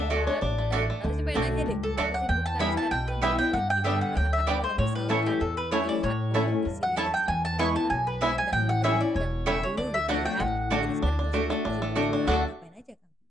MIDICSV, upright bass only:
0, 0, Header, 1, 2, 480
1, 0, Start_track
1, 0, Key_signature, 2, "major"
1, 0, Tempo, 312012
1, 1603, Time_signature, 4, 2, 24, 8
1, 20030, End_track
2, 0, Start_track
2, 0, Title_t, "Upright bass"
2, 0, Program_c, 0, 32
2, 0, Note_on_c, 0, 38, 109
2, 404, Note_off_c, 0, 38, 0
2, 644, Note_on_c, 0, 33, 95
2, 1364, Note_off_c, 0, 33, 0
2, 1607, Note_on_c, 0, 38, 104
2, 1965, Note_off_c, 0, 38, 0
2, 2084, Note_on_c, 0, 35, 87
2, 2491, Note_off_c, 0, 35, 0
2, 2563, Note_on_c, 0, 37, 81
2, 2970, Note_off_c, 0, 37, 0
2, 3041, Note_on_c, 0, 38, 78
2, 3449, Note_off_c, 0, 38, 0
2, 3523, Note_on_c, 0, 40, 107
2, 4243, Note_off_c, 0, 40, 0
2, 4479, Note_on_c, 0, 35, 80
2, 5200, Note_off_c, 0, 35, 0
2, 5434, Note_on_c, 0, 43, 104
2, 6157, Note_off_c, 0, 43, 0
2, 6402, Note_on_c, 0, 38, 81
2, 7122, Note_off_c, 0, 38, 0
2, 7357, Note_on_c, 0, 45, 99
2, 8078, Note_off_c, 0, 45, 0
2, 8318, Note_on_c, 0, 40, 84
2, 9039, Note_off_c, 0, 40, 0
2, 9279, Note_on_c, 0, 45, 98
2, 10000, Note_off_c, 0, 45, 0
2, 10235, Note_on_c, 0, 40, 82
2, 10958, Note_off_c, 0, 40, 0
2, 11200, Note_on_c, 0, 40, 107
2, 11921, Note_off_c, 0, 40, 0
2, 12156, Note_on_c, 0, 35, 81
2, 12878, Note_off_c, 0, 35, 0
2, 13112, Note_on_c, 0, 33, 100
2, 13836, Note_off_c, 0, 33, 0
2, 14080, Note_on_c, 0, 28, 85
2, 14802, Note_off_c, 0, 28, 0
2, 15042, Note_on_c, 0, 38, 97
2, 15764, Note_off_c, 0, 38, 0
2, 16000, Note_on_c, 0, 33, 82
2, 16723, Note_off_c, 0, 33, 0
2, 16964, Note_on_c, 0, 38, 100
2, 17686, Note_off_c, 0, 38, 0
2, 17924, Note_on_c, 0, 33, 77
2, 18647, Note_off_c, 0, 33, 0
2, 18880, Note_on_c, 0, 38, 95
2, 19122, Note_off_c, 0, 38, 0
2, 20030, End_track
0, 0, End_of_file